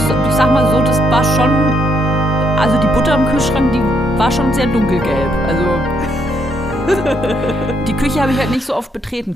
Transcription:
0.09 3.34 G#1 medium
0.09 3.34 G#2 medium
0.09 3.34 D#3 medium
0.09 3.34 C4 medium
0.09 3.34 D#4 medium
0.09 1.68 D#5 loud
1.71 3.33 D#5 loud
3.36 4.98 C#1 medium
3.36 4.98 C#2 medium
3.36 4.98 F3 medium
3.36 4.98 A#3 medium
3.36 4.98 C#4 medium
3.36 4.57 A#4 loud
4.60 4.78 C#5 loud
4.81 4.99 A#4 medium
5.01 6.69 D#1 medium
5.01 6.70 D#2 medium
5.01 6.69 G3 medium
5.01 6.69 A#3 medium
5.01 6.69 C#4 medium
5.01 5.84 C5 loud
5.85 6.04 A#4 medium
6.08 6.27 C#5 medium
6.29 6.48 C5 medium
6.50 6.70 A#4 medium
6.72 8.55 G#1 medium
6.72 8.55 G#2 medium
6.72 8.55 D#3 soft
6.72 8.55 G#3 medium
6.72 8.55 C4 medium
6.72 8.55 G#4 medium

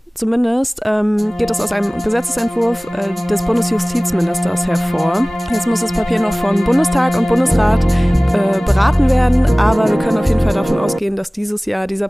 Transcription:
1.18 10.99 F3 medium
1.18 10.99 F4 medium
1.18 shaker soft
1.59 shaker medium
1.83 shaker soft
2.00 shaker soft
2.23 shaker soft
2.38 shaker medium
2.61 shaker soft
2.78 shaker soft
3.01 shaker soft
3.17 shaker medium
3.40 shaker soft
3.56 shaker soft
3.80 shaker soft
3.95 shaker medium
4.20 shaker soft
4.36 shaker soft
4.75 shaker medium
4.98 shaker soft
5.15 shaker soft
5.40 shaker soft
5.54 shaker medium
5.79 shaker soft
5.94 shaker soft
6.17 shaker soft
6.32 shaker medium
6.56 shaker soft
6.72 shaker soft
6.96 shaker soft
7.12 shaker medium
7.36 shaker soft
7.46 9.42 D#3 medium
7.46 9.43 F3 medium
7.51 8.09 F1 medium
7.51 9.44 A#3 medium
7.51 9.46 C4 medium
7.51 shaker soft
7.89 shaker medium
8.13 8.27 C2 medium
8.13 shaker soft
8.29 shaker soft
8.53 shaker soft
8.68 8.90 C2 medium
8.68 shaker medium
8.92 9.45 F1 medium
8.92 shaker soft
9.09 shaker soft
9.33 shaker soft
9.45 9.68 A#1 medium
9.45 9.82 D#3 medium
9.45 9.83 F3 medium
9.45 9.84 A#3 medium
9.45 shaker medium
9.50 9.84 D#4 medium
9.72 shaker soft
9.85 10.61 D#3 medium
9.85 10.62 F3 medium
9.85 10.63 A#3 medium
9.85 shaker soft
9.89 10.63 C4 loud
10.10 shaker soft
10.26 10.47 F1 medium
10.26 shaker medium
10.50 shaker soft
10.62 10.99 D#3 medium
10.62 10.99 F3 medium
10.66 10.99 A#3 medium
10.66 10.99 C4 medium
10.66 shaker medium

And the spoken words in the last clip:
Zumindest ähm, geht es aus einem Gesetzesentwurf äh, des Bundesjustizministers hervor. Jetzt muss das Papier noch von Bundestag und Bundesrat äh, beraten werden, aber wir können auf jeden Fall davon ausgehen, dass dieses Jahr dieser